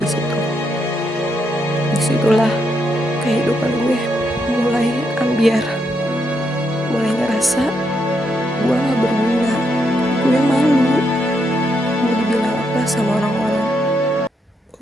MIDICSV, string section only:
0, 0, Header, 1, 2, 480
1, 0, Start_track
1, 0, Tempo, 500000
1, 13700, End_track
2, 0, Start_track
2, 0, Title_t, "String section"
2, 0, Program_c, 0, 48
2, 0, Note_on_c, 0, 53, 59
2, 0, Note_on_c, 0, 58, 62
2, 0, Note_on_c, 0, 68, 62
2, 0, Note_on_c, 0, 73, 72
2, 0, Note_on_c, 0, 75, 67
2, 5464, Note_off_c, 0, 75, 0
2, 5465, Note_on_c, 0, 54, 68
2, 5467, Note_off_c, 0, 68, 0
2, 5471, Note_off_c, 0, 53, 0
2, 5476, Note_off_c, 0, 58, 0
2, 5713, Note_on_c, 0, 64, 66
2, 5792, Note_on_c, 0, 59, 84
2, 6739, Note_on_c, 0, 69, 83
2, 13700, Note_off_c, 0, 54, 0
2, 13700, Note_off_c, 0, 59, 0
2, 13700, Note_off_c, 0, 64, 0
2, 13700, Note_off_c, 0, 69, 0
2, 13700, Note_off_c, 0, 73, 0
2, 13700, End_track
0, 0, End_of_file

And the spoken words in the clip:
di situ. Di situlah kehidupan gue mulai ambiar. Mulai ngerasa gue nggak berguna gue malu. Mau dibilang apa sama orang-orang? Mau